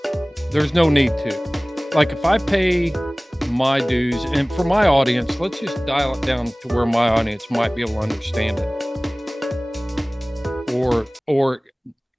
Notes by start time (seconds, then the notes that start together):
Already playing: B4
0.04 F#4 G#4 D5, cross-stick, closed hi-hat, shaker
0.13 kick, closed hi-hat, shaker
0.36 D2, open hi-hat, shaker
0.51 G#2, closed hi-hat, shaker
0.60 kick, snare, shaker
0.75 E2, closed hi-hat
0.83 F#4 G#4 D5, open hi-hat, shaker
0.98 closed hi-hat, shaker
1.07 B1 D4 A4 C#5, kick, closed hi-hat, shaker
1.30 cross-stick, open hi-hat, shaker
1.45 F#1, kick, shaker
1.54 kick, snare, shaker
1.69 closed hi-hat
1.77 snare, open hi-hat, shaker
1.91 D4 A4 C#5, cross-stick, closed hi-hat, shaker
2.01 kick, closed hi-hat, shaker
2.24 B1, open hi-hat, shaker
2.38 closed hi-hat, shaker
2.48 kick, snare, shaker
2.62 closed hi-hat
2.71 open hi-hat, shaker
2.86 shaker
2.94 C#2 E4 G#4 B4, kick, closed hi-hat, shaker
3.18 cross-stick, open hi-hat, shaker
3.33 G#1, kick, shaker
3.41 kick, snare, shaker
3.56 closed hi-hat
3.65 open hi-hat, shaker
3.80 E4 G#4 B4, cross-stick, closed hi-hat, shaker
3.88 kick, closed hi-hat, shaker
4.12 G#1 E4 G#4 B4, open hi-hat, shaker
4.26 C#2, closed hi-hat, shaker
4.35 kick, snare, shaker
4.50 E4 G#4 B4, closed hi-hat
4.58 G#1, open hi-hat, shaker
4.74 closed hi-hat, shaker
4.82 B1 D4 A4 B4 C#5, kick, closed hi-hat, shaker
5.06 cross-stick, open hi-hat, shaker
5.20 F#1, kick, shaker
5.29 kick, snare, shaker
5.44 closed hi-hat
5.53 snare, open hi-hat, shaker
5.67 D4 A4 C#5, cross-stick, closed hi-hat, shaker
5.76 kick, closed hi-hat, shaker
5.99 B1, open hi-hat, shaker
6.14 closed hi-hat, shaker
6.23 kick, snare, shaker
6.38 closed hi-hat
6.46 open hi-hat, shaker
6.61 shaker
6.69 E2 F#4 G#4 D5, kick, closed hi-hat, shaker
6.93 cross-stick, open hi-hat, shaker
7.08 E1, kick, shaker
7.16 kick, snare, shaker
7.31 closed hi-hat
7.40 open hi-hat, shaker
7.55 F#4 G#4 D5, cross-stick, closed hi-hat, shaker
7.63 kick, closed hi-hat, shaker
7.86 D2, open hi-hat, shaker
8.01 G#2, closed hi-hat, shaker
8.10 kick, snare, shaker
8.25 E2, closed hi-hat
8.34 F#4 G#4 D5, open hi-hat, shaker
8.48 closed hi-hat, shaker
8.57 B1 D4 A4 C#5, kick, closed hi-hat, shaker
8.81 cross-stick, open hi-hat, shaker
8.95 F#1, kick, shaker
9.04 kick, snare, shaker
9.19 closed hi-hat
9.27 snare, open hi-hat, shaker
9.42 D4 A4 C#5, cross-stick, closed hi-hat, shaker
9.51 kick, closed hi-hat, shaker
9.74 B1, open hi-hat, shaker
9.89 closed hi-hat, shaker
9.98 kick, snare, shaker
10.12 closed hi-hat
10.21 open hi-hat, shaker
10.36 shaker
10.45 C#2 E4 G#4 B4, kick, closed hi-hat, shaker
10.68 cross-stick, snare, open hi-hat, shaker
10.83 G#1, kick, shaker
10.91 kick, snare, shaker
11.06 closed hi-hat
11.15 open hi-hat, shaker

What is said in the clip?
there's no need to. Like if I pay my dues, and for my audience, let's just dial it down to where my audience might be able to understand it or or